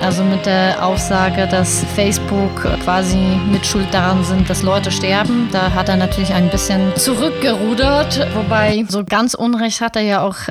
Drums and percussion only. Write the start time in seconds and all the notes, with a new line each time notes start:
0.11 snare, tambourine
0.97 kick, ride
1.82 snare, tambourine
2.68 kick, ride
3.11 kick
3.53 snare, tambourine
4.39 kick, ride
5.25 snare, ride, tambourine
5.68 kick
6.11 kick, ride
6.54 kick
6.96 snare, tambourine
7.82 kick, ride
8.68 snare, ride, tambourine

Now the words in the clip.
Also mit der Aussage, dass Facebook quasi mit Schuld daran sind, dass Leute sterben. Da hat er natürlich ein bisschen zurückgerudert, wobei so ganz Unrecht hat er ja auch